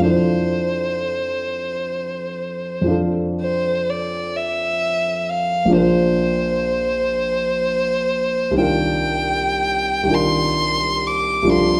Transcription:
Already playing: grand piano F2
0.00 grand piano F3 D4 E4
0.06 grand piano A4, violin C5
2.81 grand piano F2 F3
2.86 grand piano D4 F4
2.90 grand piano A4
3.41 violin C5
3.90 violin D5
4.36 violin E5
5.29 violin F5
5.65 grand piano A#1 F3
5.70 grand piano D4 F4
5.74 grand piano A#4, violin C5
8.51 grand piano C2 D#3
8.56 grand piano D4 F4
8.60 grand piano A#4, violin G5
10.03 grand piano C2 D#3
10.08 grand piano D4 F4
10.12 grand piano A#4, violin C6
11.07 violin D6
11.43 grand piano C2 F3
11.47 grand piano D4 F4
11.52 grand piano A4, violin C6

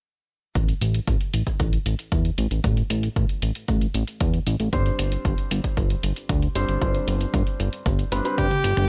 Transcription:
0.55 analog synth bass A1, kick, closed hi-hat
0.69 closed hi-hat
0.81 analog synth bass A1, closed hi-hat
0.95 closed hi-hat
1.07 analog synth bass A1, kick, closed hi-hat
1.21 closed hi-hat
1.34 analog synth bass A1, closed hi-hat
1.47 kick, closed hi-hat
1.60 analog synth bass A1, kick, closed hi-hat
1.73 closed hi-hat
1.86 analog synth bass A1, closed hi-hat
1.99 closed hi-hat
2.12 analog synth bass E2, kick, closed hi-hat
2.25 closed hi-hat
2.38 analog synth bass A1, closed hi-hat
2.51 analog synth bass A1, closed hi-hat
2.64 analog synth bass A1, kick, closed hi-hat
2.77 closed hi-hat
2.90 analog synth bass A1, closed hi-hat
3.03 closed hi-hat
3.16 analog synth bass A1, kick, closed hi-hat
3.29 closed hi-hat
3.42 analog synth bass A1, closed hi-hat
3.55 closed hi-hat
3.68 analog synth bass A1, kick, closed hi-hat
3.81 closed hi-hat
3.94 analog synth bass A1, closed hi-hat
4.08 closed hi-hat
4.20 analog synth bass E2, kick, closed hi-hat
4.34 closed hi-hat
4.47 analog synth bass A1, closed hi-hat
4.60 analog synth bass A1, closed hi-hat
4.73 analog synth bass G1, grand piano G3 C4 D4 C5, kick, closed hi-hat
4.86 closed hi-hat
4.99 analog synth bass G1, closed hi-hat
5.12 closed hi-hat
5.25 analog synth bass G1, kick, closed hi-hat
5.38 closed hi-hat
5.51 analog synth bass G1, closed hi-hat
5.64 kick, closed hi-hat
5.77 analog synth bass G1, kick, closed hi-hat
5.90 closed hi-hat
6.03 analog synth bass G1, closed hi-hat
6.16 closed hi-hat
6.29 analog synth bass D2, kick, closed hi-hat
6.42 closed hi-hat
6.55 analog synth bass G1, grand piano G3 C4 D4 C5, closed hi-hat
6.69 analog synth bass G1, closed hi-hat
6.82 analog synth bass G1, grand piano G3 C4 D4 C5, kick, closed hi-hat
6.95 closed hi-hat
7.08 analog synth bass G1, closed hi-hat
7.21 closed hi-hat
7.34 analog synth bass G1, kick, closed hi-hat
7.47 closed hi-hat
7.60 analog synth bass G1, closed hi-hat
7.73 closed hi-hat
7.86 analog synth bass G1, kick, closed hi-hat
7.99 closed hi-hat
8.12 analog synth bass G1, grand piano G3 C4 D4 B4, closed hi-hat
8.25 grand piano G3 C4 D4 B4, closed hi-hat
8.38 analog synth bass G2, alto saxophone G4, kick, closed hi-hat, high tom
8.51 closed hi-hat, high tom
8.64 analog synth bass G1, closed hi-hat
8.77 analog synth bass G1, closed hi-hat, mid tom

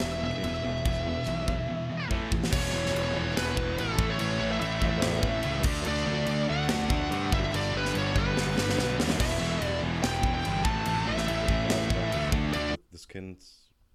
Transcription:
Already playing: distorted electric guitar E2 B2 E3, lead electric guitar E5
0.00 picked electric bass E1, distorted electric guitar E2 B2, snare, crash
0.23 distorted electric guitar E2 B2, lead electric guitar E5
0.44 picked electric bass E1, distorted electric guitar E2 B2 E3, crash
0.65 picked electric bass E1, distorted electric guitar E2 B2
0.85 picked electric bass E1, distorted electric guitar E2 B2 E3, kick, crash
1.07 distorted electric guitar E2 B2
1.27 picked electric bass B1, distorted electric guitar E2 B2, crash
1.47 distorted electric guitar E2 B2 E3, kick
1.70 distorted electric guitar E2 B2
1.92 distorted electric guitar E2 B2
2.10 distorted electric guitar A2 E3 A3, kick
2.32 distorted electric guitar A2 E3, kick
2.44 snare
2.51 picked electric bass E1, distorted electric guitar E2 B2 E3, lead electric guitar C#5, kick, crash
2.72 picked electric bass E1, distorted electric guitar E2 B2 E3
2.86 snare
2.93 picked electric bass E1, distorted electric guitar E2 B2 E3, crash
3.15 picked electric bass E1, distorted electric guitar E2 B2 E3
3.36 picked electric bass E1, distorted electric guitar E2 B2 E3, lead electric guitar B4, snare, crash
3.57 picked electric bass E1, distorted electric guitar E2 B2 E3, kick
3.78 picked electric bass A1, distorted electric guitar E2 B2 E3, lead electric guitar A4, crash
3.98 picked electric bass A1, distorted electric guitar A2 E3 A3, kick
4.10 lead electric guitar C#5
4.18 picked electric bass A1, distorted electric guitar A2 E3 A3, lead electric guitar C#5, crash
4.39 picked electric bass A1, distorted electric guitar A2 E3 A3
4.52 lead electric guitar E5
4.59 picked electric bass A1, distorted electric guitar A2 E3 A3, lead electric guitar E5, crash
4.79 picked electric bass A1, distorted electric guitar A2 E3 A3, kick
5.01 picked electric bass A1, distorted electric guitar A2 E3 A3, snare, crash
5.22 picked electric bass A1, distorted electric guitar A2 E3 A3, kick
5.43 picked electric bass C#2, distorted electric guitar A2 E3 A3, crash
5.63 picked electric bass D2, distorted electric guitar D3 A3 D4, kick, crash
5.84 picked electric bass D2, distorted electric guitar D3 A3 D4, lead electric guitar D5, crash
6.06 picked electric bass D2, distorted electric guitar D3 A3 D4
6.27 picked electric bass D2, distorted electric guitar D3 A3 D4, crash
6.48 picked electric bass D2, distorted electric guitar D3 A3 D4, lead electric guitar F#5
6.69 picked electric bass D2, distorted electric guitar D3 A3 D4, snare, crash
6.89 picked electric bass D2, distorted electric guitar D3 A3 D4, kick
7.09 picked electric bass G2, distorted electric guitar D3 A3 D4, crash
7.30 picked electric bass G1, distorted electric guitar G2 D3 G3, lead electric guitar E5, kick
7.52 picked electric bass G1, distorted electric guitar G2 D3 G3, crash
7.56 lead electric guitar D5
7.72 picked electric bass G1, distorted electric guitar G2 D3 G3
7.77 lead electric guitar B4
7.85 snare
7.92 picked electric bass G1, distorted electric guitar G2 D3 G3, crash
7.98 lead electric guitar C#5
8.07 lead electric guitar C#5
8.13 picked electric bass G1, distorted electric guitar G2 D3 G3, kick
8.19 lead electric guitar B4
8.34 picked electric bass G1, distorted electric guitar G2 D3 G3, snare
8.55 picked electric bass G1, distorted electric guitar G2 D3 G3, snare
8.69 snare
8.75 picked electric bass B1, distorted electric guitar G2 D3 G3, snare
8.81 distorted electric guitar G3
8.97 picked electric bass D#2, distorted electric guitar G2 D3 G3, snare
9.10 snare
9.16 distorted electric guitar E2 B2 E3
9.20 picked electric bass E1, distorted electric guitar E2 B2 E3, lead electric guitar E5, kick, crash
9.39 picked electric bass E1, distorted electric guitar E2 B2 E3
9.61 picked electric bass E1, distorted electric guitar E2 B2 E3, lead electric guitar D5, crash
9.82 picked electric bass E1, distorted electric guitar E2 B2 E3
10.02 picked electric bass E1, distorted electric guitar E2 B2 E3, lead electric guitar G5, snare, crash
10.23 picked electric bass E1, distorted electric guitar E2 B2 E3, kick
10.35 lead electric guitar G5
10.44 picked electric bass G1, distorted electric guitar E2 B2 E3, crash
10.65 picked electric bass A1, distorted electric guitar A2 E3 A3, lead electric guitar A5, kick
10.85 picked electric bass A1, distorted electric guitar A2 E3 A3, crash
11.06 picked electric bass A1, distorted electric guitar A2 E3 A3, lead electric guitar E5
11.17 snare
11.27 picked electric bass A1, distorted electric guitar A2 E3 A3, crash
11.48 picked electric bass A1, distorted electric guitar A2 E3 A3, kick
11.68 picked electric bass A1, distorted electric guitar A2 E3 A3, snare, crash
11.90 picked electric bass A1, distorted electric guitar A2 E3 A3, kick
12.09 picked electric bass D2, distorted electric guitar A2 E3 A3, crash
12.30 picked electric bass D2, distorted electric guitar D3 A3 D4, kick
12.52 picked electric bass D2, distorted electric guitar D3 A3 D4, lead electric guitar D5, crash
12.71 distorted electric guitar D3 A3 D4

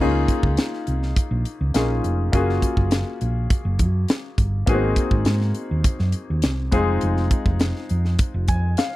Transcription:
Already playing: grand piano D#5
0.00 fingered electric bass C#2, grand piano A#3 C#4 D#4 F4 G#4, kick, crash
0.28 kick, closed hi-hat
0.43 fingered electric bass C#2, kick
0.57 snare, closed hi-hat
0.73 snare
0.87 fingered electric bass C2, closed hi-hat
1.03 snare
1.16 kick, closed hi-hat
1.31 fingered electric bass A#1
1.45 closed hi-hat
1.61 fingered electric bass C#2
1.74 fingered electric bass A#1, grand piano A#3 C#4 D#4 F4 G#4, snare, closed hi-hat
2.04 fingered electric bass F1, closed hi-hat
2.32 fingered electric bass F#1, grand piano A#3 C#4 F4 F#4 G#4, kick, closed hi-hat
2.50 snare
2.62 kick, closed hi-hat
2.77 fingered electric bass F#1, kick
2.91 snare, closed hi-hat
3.21 fingered electric bass A#1, closed hi-hat
3.50 kick, closed hi-hat
3.65 fingered electric bass F#1
3.79 fingered electric bass F#2, kick, closed hi-hat
4.08 snare, closed hi-hat
4.38 fingered electric bass G1, kick, closed hi-hat
4.66 fingered electric bass G#1, grand piano A#3 B3 D#4 F#4 G#4, kick, closed hi-hat
4.74 grand piano C4
4.96 kick, closed hi-hat
5.11 fingered electric bass G#1, kick
5.25 fingered electric bass G#2, snare, closed hi-hat
5.41 snare
5.54 closed hi-hat
5.71 fingered electric bass D#2
5.84 kick, closed hi-hat
5.99 fingered electric bass F#2, snare
6.12 closed hi-hat
6.30 fingered electric bass D#2
6.42 fingered electric bass C2, snare, closed hi-hat
6.71 fingered electric bass F1, grand piano G#3 C4 D#4 F4 G#4, kick, closed hi-hat
7.01 fingered electric bass F1, closed hi-hat
7.17 snare
7.31 kick, closed hi-hat
7.46 fingered electric bass F1, kick
7.60 snare, closed hi-hat
7.76 snare
7.89 fingered electric bass F2, closed hi-hat
8.05 snare
8.19 kick, closed hi-hat
8.34 fingered electric bass F1
8.48 fingered electric bass F2, grand piano G#5, kick, closed hi-hat
8.77 grand piano F5, snare, closed hi-hat

